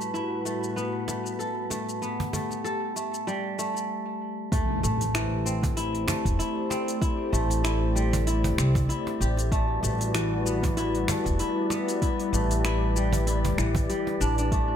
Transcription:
Already playing: analog synth pad A2 G3 E4 F#4 B4, kora A3 A4, synth texture B5
0.01 shaker
0.14 kora E4, shaker
0.45 kora A3, shaker
0.64 shaker
0.76 kora B3, shaker
1.08 kora A3, cajon slap, shaker
1.26 shaker
1.39 kora A4, shaker
1.70 kora A3, cajon slap, shaker
1.89 shaker
2.02 kora B3, analog synth pad G4, shaker
2.20 cajon bass
2.33 kora A3, cajon bass, shaker
2.51 cajon slap, shaker
2.64 kora A4, shaker
2.96 kora A3, shaker
3.14 shaker
3.27 kora G3, shaker
3.59 kora A3, shaker
3.77 shaker
4.52 kora A3, analog synth pad A3 E4 G4 C5, synth texture D5, kick, open hi-hat, impact, shaker
4.83 upright bass A1, kora A3, cajon slap, shaker
5.01 cajon slap, open hi-hat, shaker
5.14 kora E3, finger snap, open hi-hat, shaker
5.46 kora C4, shaker
5.63 kick, cajon bass, open hi-hat, shaker
5.77 kora E4, open hi-hat, shaker
5.95 open hi-hat
6.08 kora A3, finger snap, cajon bass, cajon slap, shaker
6.25 upright bass E1, kick, open hi-hat, shaker
6.39 kora E4, open hi-hat, shaker
6.70 kora C4, cajon slap, shaker
6.88 open hi-hat, shaker
7.01 kora E4, kick, open hi-hat, shaker
7.32 upright bass A1, kora A3, cajon slap, shaker
7.50 cajon slap, open hi-hat, shaker
7.64 kora E4, finger snap, open hi-hat, shaker
7.95 kora G3, shaker
8.13 cajon bass, open hi-hat, shaker
8.27 kora E4, open hi-hat, shaker
8.44 cajon bass, open hi-hat
8.58 upright bass C2, kora C4, finger snap, shaker
8.75 cajon bass, kick, open hi-hat, shaker
8.89 kora E4, open hi-hat, shaker
9.07 cajon slap
9.20 upright bass A1, kora G4, shaker
9.37 cajon slap, open hi-hat, shaker
9.52 analog synth pad G3 F#4 B4, kora A3, kick, open hi-hat, shaker
9.83 upright bass A1, kora A3, cajon slap, shaker
10.01 cajon slap, open hi-hat, shaker
10.14 kora E3, finger snap, open hi-hat, shaker
10.46 kora B3, shaker
10.63 kick, cajon bass, open hi-hat, shaker
10.77 kora E4, open hi-hat, shaker
10.95 open hi-hat
11.08 kora A3, finger snap, cajon bass, cajon slap, shaker
11.26 upright bass E1, kick, open hi-hat, shaker
11.39 kora E4, open hi-hat, shaker
11.70 kora B3, cajon slap, shaker
11.88 open hi-hat, shaker
12.02 kora E4, analog synth pad G4, kick, open hi-hat, shaker
12.20 open hi-hat
12.33 upright bass A1, kora A3, cajon slap, shaker
12.51 cajon slap, open hi-hat, shaker
12.65 kora E4, finger snap, open hi-hat, shaker
12.96 kora G3, shaker
13.13 cajon bass, open hi-hat, shaker
13.27 kora E4, open hi-hat, shaker
13.44 cajon bass, open hi-hat
13.58 upright bass A1, kora E3, finger snap, shaker
13.75 cajon bass, kick, open hi-hat, shaker
13.90 kora G3, open hi-hat, shaker
14.07 cajon slap
14.21 upright bass A1, kora D4, shaker
14.38 kora D4, cajon slap, open hi-hat, shaker
14.52 kora A3, analog synth pad A3 G4 C5, kick, open hi-hat, shaker

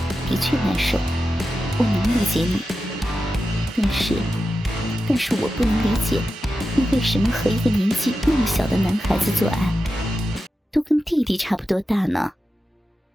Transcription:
Already playing: distorted electric guitar E2 B2 E3
0.10 picked electric bass E1, snare, crash
0.42 distorted electric guitar E2 B2 E3, crash
0.74 picked electric bass G#1, crash
1.06 picked electric bass E1, crash
1.39 picked electric bass E1, distorted electric guitar E2 B2 E3, snare, crash
1.71 picked electric bass G#1, crash
2.04 picked electric bass A1, distorted electric guitar A2 E3, kick, crash
2.20 picked electric bass A1, distorted electric guitar A2 E3
2.37 crash
2.53 muted picked electric bass stroke, muted distorted electric guitar stroke, muted overdriven electric guitar stroke
2.69 snare, crash
3.02 picked electric bass G1, distorted electric guitar G2 D3 G3, kick, snare, crash
3.34 picked electric bass A1, distorted electric guitar A2 E3, kick, crash
3.67 muted picked electric bass stroke, muted distorted electric guitar stroke, muted overdriven electric guitar stroke, crash
3.83 picked electric bass C2, distorted electric guitar C3 G3, kick
3.99 picked electric bass A1, distorted electric guitar A2 E3, snare, crash
4.15 picked electric bass A1, distorted electric guitar A2 E3
4.31 picked electric bass A1, distorted electric guitar A2 E3, crash
4.65 picked electric bass A1, distorted electric guitar A2 E3, kick, crash
4.80 picked electric bass A1, distorted electric guitar A2 E3
4.98 crash
5.13 muted picked electric bass stroke, muted distorted electric guitar stroke, muted overdriven electric guitar stroke, snare
5.30 snare, crash
5.62 picked electric bass G1, distorted electric guitar G2 D3 G3, kick, crash
5.95 picked electric bass A1, distorted electric guitar A2 E3, kick, crash
6.27 muted picked electric bass stroke, muted distorted electric guitar stroke, muted overdriven electric guitar stroke, crash
6.43 picked electric bass C2, distorted electric guitar C3 G3, kick
6.60 picked electric bass A1, distorted electric guitar A2 E3, snare, crash
6.76 picked electric bass A1, distorted electric guitar A2 E3
6.92 picked electric bass A1, distorted electric guitar A2 E3, crash
7.25 picked electric bass A1, distorted electric guitar A2 E3, kick, crash
7.41 picked electric bass A1, distorted electric guitar A2 E3
7.58 crash
7.74 muted picked electric bass stroke, muted distorted electric guitar stroke, muted overdriven electric guitar stroke
7.91 snare, crash
8.23 picked electric bass G1, distorted electric guitar G2 D3 G3, kick, snare, crash
8.55 picked electric bass A1, distorted electric guitar A2 E3, kick, crash
8.88 muted distorted electric guitar stroke, muted overdriven electric guitar stroke, muted picked electric bass stroke, crash
9.04 picked electric bass C2, distorted electric guitar C3 G3, kick
9.20 picked electric bass A1, distorted electric guitar A2 E3, snare, crash
9.37 picked electric bass A1, distorted electric guitar A2 E3
9.53 picked electric bass A1, distorted electric guitar A2 E3, crash
9.85 picked electric bass A1, distorted electric guitar A2 E3, kick, crash
10.01 picked electric bass A1, distorted electric guitar A2 E3
10.19 crash
10.34 muted overdriven electric guitar stroke, muted picked electric bass stroke, muted distorted electric guitar stroke, snare

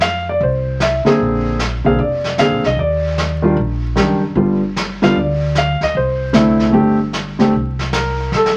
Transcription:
Already playing: upright bass F2
0.00 grand piano F5, snare, hi-hat pedal
0.29 grand piano D5
0.40 upright bass C2, grand piano C5, brush sweep
0.80 grand piano E5, snare, hi-hat pedal
1.05 grand piano D3 A#3 C4 G#4, muted upright bass stroke, snare
1.19 upright bass A#1, brush sweep
1.59 snare, hi-hat pedal
1.85 upright bass B1, grand piano D3 A#3 C4 G#4 F5
1.98 upright bass F1, grand piano D5, brush sweep
2.24 snare
2.38 grand piano D3 A#3 C4 G#4 F5, snare, hi-hat pedal
2.51 upright bass A#1
2.64 upright bass C2, grand piano D#5, snare
2.77 upright bass D#2, grand piano D5, brush sweep
3.18 snare, hi-hat pedal
3.42 grand piano D#3 G3 D4 F4
3.57 upright bass A#1, brush sweep
3.96 upright bass F#1, grand piano D#3 G3 D4 G4, snare, hi-hat pedal
4.35 upright bass G1, grand piano D3 G3 B3 F4, brush sweep
4.76 snare, hi-hat pedal
5.02 grand piano D3 G3 B3 F4 F5, snare
5.15 upright bass D2, grand piano D5, brush sweep
5.55 grand piano F5, snare, hi-hat pedal
5.81 upright bass D2, grand piano D#5, snare
5.94 upright bass C2, grand piano C5, brush sweep
6.33 grand piano D3 A3 C4 E4, snare, hi-hat pedal
6.59 snare
6.72 upright bass G1, grand piano D3 A3 C4 G4, brush sweep
7.13 snare, hi-hat pedal
7.39 grand piano D3 A3 C4 G4, snare
7.53 upright bass C2, brush sweep
7.79 snare
7.93 grand piano A#4, snare, hi-hat pedal
8.32 upright bass G1, snare
8.37 grand piano A4
8.46 snare

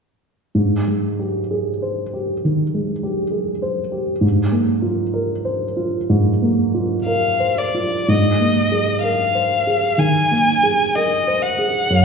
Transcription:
0.55 grand piano G#2
0.88 grand piano G#3
1.19 grand piano G4
1.51 grand piano G#4
1.82 grand piano C5
2.13 grand piano G4
2.45 grand piano D#3
2.74 grand piano G#3
3.03 grand piano G4
3.32 grand piano G#4
3.62 grand piano C5
3.92 grand piano G4
4.21 grand piano G#2
4.52 grand piano A#3
4.82 grand piano F4
5.14 grand piano A#4
5.45 grand piano C5
5.77 grand piano F4
6.10 grand piano G#2
6.42 grand piano A#3
6.74 grand piano F4
7.06 grand piano A#4, violin F5
7.40 grand piano C5
7.59 violin D5
7.75 grand piano F4
8.08 grand piano G#2, violin D#5
8.40 grand piano A#3
8.72 grand piano G#4
9.03 grand piano A#4, violin F5
9.35 grand piano C5
9.67 grand piano G#4
9.98 grand piano D#3, violin G#5
10.31 grand piano A#3
10.63 grand piano G#4
10.95 grand piano A#4, violin D#5
11.27 grand piano C5
11.43 violin F#5
11.59 grand piano G#4
11.90 grand piano F#2

